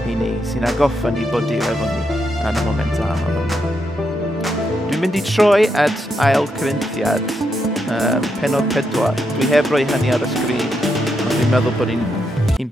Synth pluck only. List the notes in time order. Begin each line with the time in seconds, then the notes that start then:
4.92 A3
5.16 G3
5.28 A2
5.40 E4
5.52 A3
5.63 B3
5.87 A3
6.11 A3
6.23 A2
6.34 E4
6.58 A4
6.81 A3
6.93 E4
7.05 A3
7.29 E4
7.41 D4
7.52 A4
7.64 A3
7.76 G3
7.88 A3
8.00 A3
8.12 C4
8.23 G3
8.47 A4
8.59 A3
8.70 A3
8.94 G3
9.06 A2
9.18 E4
9.30 A3
9.41 B3
9.65 A3
9.88 G3
10.01 A2
10.12 E4
10.24 A3
10.36 B3
10.59 A3
10.83 G3
10.95 A2
11.07 A3
11.30 G3
11.42 A2
12.48 A3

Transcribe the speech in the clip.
i ni, sy'n agoffa ni bod Dyw efo ni yn y moment anodd yma. Dwi'n mynd i troi at ail Corinthiad, um, penod pedwar. Dwi heb roi hynny ar y sgrin, ond dwi'n meddwl bod ni'n un